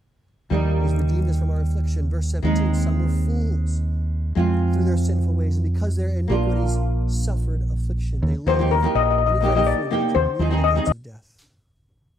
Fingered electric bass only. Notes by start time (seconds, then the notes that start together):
0.51 D#2
2.43 D#2
4.36 F2
6.30 A#1
8.23 D#2
8.46 D#2
8.95 A#1
10.16 D#2
10.39 D#2
10.87 D#2